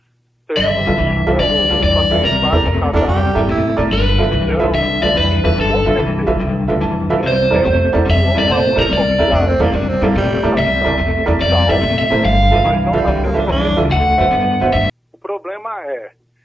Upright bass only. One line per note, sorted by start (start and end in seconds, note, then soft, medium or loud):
0.59 0.83 G1 medium
0.87 0.98 B1 medium
1.00 1.24 C2 medium
1.27 1.39 B1 medium
1.40 1.65 C2 medium
1.69 1.81 D2 medium
1.83 2.08 F2 medium
2.11 2.23 E2 medium
2.24 2.49 C2 medium
2.52 2.64 E2 medium
2.66 2.91 F2 medium
2.94 3.06 E2 medium
3.07 3.33 F2 loud
3.36 3.48 G2 medium
3.49 3.74 A#2 medium
3.78 3.90 A2 medium
3.92 4.16 G1 loud
4.20 4.31 B1 medium
4.34 4.58 C2 medium
4.61 4.73 B1 medium
4.75 5.00 C2 medium
5.03 5.15 D2 medium
5.16 5.41 F2 medium
5.45 5.56 E2 medium
5.58 5.83 G1 medium
5.86 5.98 B1 medium
6.00 6.25 C2 medium
6.28 6.39 B1 medium
6.42 6.66 C2 medium
6.70 6.81 D2 medium
6.83 7.08 F2 medium
7.10 7.24 B1 medium
7.24 7.49 C2 medium
7.52 7.64 E2 medium
7.66 7.91 F2 medium
7.95 8.06 E2 medium
8.09 8.33 F2 medium
8.37 8.48 G2 medium
8.50 8.75 A#2 medium
8.77 8.89 A2 medium
8.91 9.16 C2 medium
9.19 9.31 E2 medium
9.32 9.57 F2 medium
9.60 9.72 E2 medium
9.73 9.99 F2 medium
10.02 10.14 G2 medium
10.16 10.41 A#2 medium
10.44 10.56 A2 medium
10.57 10.82 C2 medium
10.85 10.97 E2 medium
11.00 11.25 F2 medium
11.28 11.40 E2 medium
11.42 11.67 F2 medium
11.70 11.81 G2 medium
11.83 12.08 A#2 medium
12.12 12.23 A2 medium
12.25 12.50 G1 loud
12.53 12.65 B1 medium
12.65 12.91 C2 medium
12.93 13.06 B1 loud
13.08 13.33 C2 medium
13.37 13.49 D2 medium
13.50 13.75 F2 medium
13.79 13.90 C#2 medium
13.92 14.17 D2 medium
14.20 14.32 F#2 medium
14.34 14.59 G2 medium
14.62 14.74 F#2 medium
14.75 14.90 G2 medium